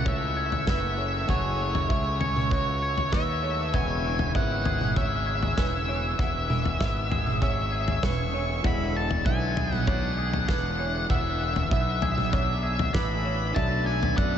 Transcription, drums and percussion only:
0.06 kick, floor tom
0.52 floor tom
0.67 kick, snare
1.29 kick, floor tom
1.75 floor tom
1.90 kick
2.21 floor tom
2.36 mid tom
2.51 kick, floor tom
2.98 floor tom
3.13 kick, snare
3.74 kick, floor tom
4.19 floor tom
4.35 kick
4.65 floor tom
4.81 mid tom
4.96 kick, floor tom
5.43 floor tom
5.57 kick, snare
6.19 kick, floor tom
6.50 mid tom
6.65 floor tom
6.81 kick, snare
7.12 floor tom
7.27 mid tom
7.42 kick, floor tom
7.88 floor tom
8.03 kick, snare, mid tom
8.64 kick, floor tom
9.11 floor tom
9.26 kick
9.57 floor tom
9.72 mid tom
9.87 kick, floor tom
10.33 floor tom
10.49 kick, snare
11.10 kick, floor tom
11.56 floor tom
11.71 kick
12.02 floor tom
12.18 mid tom
12.33 kick, floor tom
12.79 floor tom
12.95 kick, snare
13.56 kick, floor tom
14.03 floor tom
14.18 kick

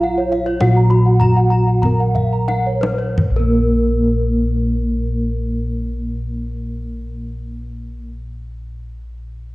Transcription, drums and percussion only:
0.32 kendang slap
0.61 kendang high
0.91 kendang slap
1.21 kendang low
1.52 kendang slap
1.83 kendang low
2.15 kendang low
2.48 kendang high
2.83 kendang high
3.18 kendang low

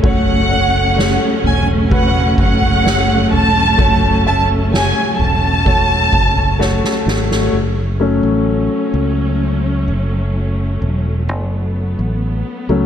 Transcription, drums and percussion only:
0.04 kick, floor tom
0.99 snare
1.44 floor tom
1.91 kick
2.38 kick
2.62 floor tom
2.87 snare
3.33 floor tom
3.79 kick, floor tom
4.74 snare
5.19 floor tom
5.66 kick
6.13 kick
6.36 floor tom
6.61 snare
6.84 snare
7.08 snare
7.31 snare

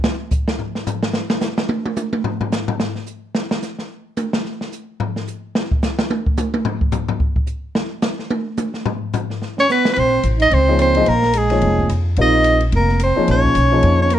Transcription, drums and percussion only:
0.04 snare
0.31 kick, hi-hat pedal
0.48 snare
0.59 floor tom
0.75 snare
0.86 floor tom, hi-hat pedal
1.03 snare
1.13 snare
1.30 snare
1.41 snare, hi-hat pedal
1.58 snare
1.69 high tom
1.86 high tom
1.96 hi-hat pedal, high tom
2.13 high tom
2.24 floor tom
2.41 floor tom
2.52 snare, hi-hat pedal
2.68 floor tom
2.80 snare
2.95 snare
3.06 hi-hat pedal
3.35 snare
3.51 snare
3.62 snare, hi-hat pedal
3.79 snare
4.17 hi-hat pedal, high tom
4.33 snare
4.45 snare
4.61 snare
4.72 hi-hat pedal
5.00 floor tom
5.16 snare
5.27 hi-hat pedal
5.55 snare
5.71 kick
5.82 snare, hi-hat pedal
5.99 snare
6.10 high tom
6.26 kick
6.37 hi-hat pedal, high tom
6.54 high tom
6.65 floor tom
6.81 kick
6.92 floor tom, hi-hat pedal
7.08 floor tom
7.20 kick
7.36 kick
7.47 hi-hat pedal
7.75 snare
8.02 snare, hi-hat pedal
8.19 snare
8.30 high tom
8.57 hi-hat pedal, high tom
8.74 snare
8.86 floor tom
9.13 floor tom, hi-hat pedal
9.30 snare
9.42 snare
9.58 snare
9.69 snare, hi-hat pedal
9.85 snare
9.96 ride
10.23 hi-hat pedal, ride
10.40 ride
10.51 ride
10.79 cross-stick, hi-hat pedal, ride
10.95 ride
11.06 ride
11.23 snare
11.33 hi-hat pedal, ride
11.50 snare, ride
11.62 ride
11.78 kick
11.89 cross-stick, hi-hat pedal, ride
12.16 ride
12.44 hi-hat pedal, ride
12.60 ride
12.72 ride
12.89 snare
12.99 cross-stick, hi-hat pedal, ride
13.28 snare, ride
13.44 kick
13.55 hi-hat pedal, ride
13.83 ride
14.10 cross-stick, hi-hat pedal, ride

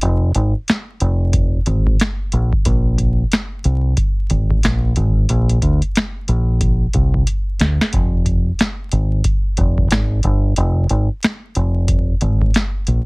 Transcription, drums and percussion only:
0.01 closed hi-hat
0.35 closed hi-hat
0.68 snare, closed hi-hat
1.00 closed hi-hat
1.33 kick, closed hi-hat
1.66 kick, closed hi-hat
1.87 kick
2.00 snare, closed hi-hat
2.32 closed hi-hat
2.53 kick
2.65 kick, closed hi-hat
2.98 kick, closed hi-hat
3.32 snare, closed hi-hat
3.64 closed hi-hat
3.97 kick, closed hi-hat
4.30 kick, closed hi-hat
4.50 kick
4.63 snare, closed hi-hat
4.96 kick, closed hi-hat
5.29 closed hi-hat
5.49 closed hi-hat
5.62 kick, closed hi-hat
5.82 closed hi-hat
5.96 snare, closed hi-hat
6.28 closed hi-hat
6.61 kick, closed hi-hat
6.93 kick, closed hi-hat
7.14 kick
7.27 closed hi-hat
7.60 snare, closed hi-hat
7.81 snare
7.93 kick, closed hi-hat
8.26 kick, closed hi-hat
8.59 snare, closed hi-hat
8.92 closed hi-hat
9.24 kick, closed hi-hat
9.57 kick, closed hi-hat
9.78 kick
9.91 snare, closed hi-hat
10.23 kick, closed hi-hat
10.56 closed hi-hat
10.89 closed hi-hat
11.23 snare, closed hi-hat
11.55 closed hi-hat
11.88 kick, closed hi-hat
12.21 kick, closed hi-hat
12.42 kick
12.54 snare, closed hi-hat
12.87 closed hi-hat

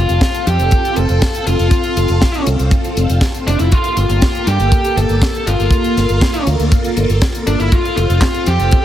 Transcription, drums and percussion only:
0.09 closed hi-hat
0.21 kick, snare, closed hi-hat
0.34 closed hi-hat
0.47 closed hi-hat
0.59 closed hi-hat
0.71 kick, closed hi-hat
0.85 closed hi-hat
0.96 closed hi-hat
1.09 closed hi-hat
1.22 kick, snare, closed hi-hat
1.35 closed hi-hat
1.47 closed hi-hat
1.59 closed hi-hat
1.71 kick, closed hi-hat
1.84 closed hi-hat
1.97 closed hi-hat
2.08 closed hi-hat
2.22 kick, snare, closed hi-hat
2.34 closed hi-hat
2.47 closed hi-hat
2.59 closed hi-hat
2.71 kick, closed hi-hat
2.85 closed hi-hat
2.97 closed hi-hat
3.10 closed hi-hat
3.21 kick, snare, closed hi-hat
3.34 closed hi-hat
3.48 closed hi-hat
3.59 closed hi-hat
3.72 kick, closed hi-hat
3.84 closed hi-hat
3.97 closed hi-hat
4.09 closed hi-hat
4.22 kick, snare, closed hi-hat
4.35 closed hi-hat
4.47 closed hi-hat
4.60 closed hi-hat
4.72 kick, closed hi-hat
4.84 closed hi-hat
4.97 closed hi-hat
5.09 closed hi-hat
5.22 kick, snare, closed hi-hat
5.35 closed hi-hat
5.47 closed hi-hat
5.60 closed hi-hat
5.71 kick, closed hi-hat
5.84 closed hi-hat
5.97 snare, closed hi-hat
6.09 closed hi-hat
6.21 kick, snare, closed hi-hat
6.34 closed hi-hat
6.47 closed hi-hat
6.60 closed hi-hat
6.72 kick, closed hi-hat
6.84 closed hi-hat
6.97 closed hi-hat
7.10 closed hi-hat
7.22 kick, snare, closed hi-hat
7.35 closed hi-hat
7.47 closed hi-hat
7.60 closed hi-hat
7.72 kick, closed hi-hat
7.85 closed hi-hat
7.97 closed hi-hat
8.10 closed hi-hat
8.21 kick, snare, clap, closed hi-hat
8.34 closed hi-hat
8.46 closed hi-hat
8.60 closed hi-hat
8.71 kick, closed hi-hat

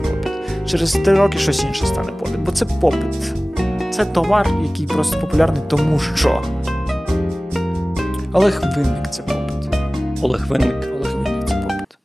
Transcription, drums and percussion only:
0.04 kick, cross-stick, closed hi-hat, shaker
0.26 closed hi-hat, shaker
0.48 closed hi-hat, shaker
0.70 kick, closed hi-hat, shaker
0.93 kick, cross-stick, closed hi-hat, shaker
1.15 closed hi-hat, shaker
1.37 cross-stick, closed hi-hat, shaker
1.59 kick, closed hi-hat, shaker
1.81 kick, closed hi-hat, shaker
2.03 closed hi-hat, shaker
2.25 cross-stick, closed hi-hat, shaker
2.47 kick, closed hi-hat, shaker
2.68 kick, closed hi-hat, shaker
2.91 cross-stick, closed hi-hat, shaker
3.12 closed hi-hat, shaker
3.35 kick, closed hi-hat, shaker
3.56 kick, cross-stick, closed hi-hat, shaker
3.79 closed hi-hat, shaker
4.00 closed hi-hat, shaker
4.23 kick, closed hi-hat, shaker
4.44 kick, cross-stick, closed hi-hat, shaker
4.65 closed hi-hat, shaker
4.87 cross-stick, closed hi-hat, shaker
5.10 kick, closed hi-hat, shaker
5.32 kick, closed hi-hat, shaker
5.54 closed hi-hat, shaker
5.76 cross-stick, closed hi-hat, shaker
5.98 kick, closed hi-hat, shaker
6.20 kick, closed hi-hat, shaker
6.43 cross-stick, closed hi-hat, shaker
6.64 closed hi-hat, shaker
6.86 kick, closed hi-hat, shaker
7.07 kick, cross-stick, closed hi-hat, shaker
7.29 closed hi-hat, shaker
7.51 closed hi-hat, shaker
7.74 kick, closed hi-hat, shaker
7.96 kick, cross-stick, closed hi-hat, shaker
8.18 closed hi-hat, shaker
8.40 cross-stick, closed hi-hat, shaker
8.61 kick, closed hi-hat, shaker
8.84 kick, closed hi-hat, shaker
9.06 closed hi-hat, shaker
9.28 cross-stick, closed hi-hat, shaker
9.50 kick, closed hi-hat, shaker
9.72 kick, closed hi-hat, shaker
9.94 cross-stick, closed hi-hat, shaker
10.16 closed hi-hat, shaker
10.38 kick, closed hi-hat, shaker
10.60 kick, cross-stick, closed hi-hat, shaker
10.82 closed hi-hat, shaker
11.04 closed hi-hat, shaker
11.26 kick, closed hi-hat, shaker
11.47 kick, cross-stick, closed hi-hat, shaker
11.70 closed hi-hat, shaker

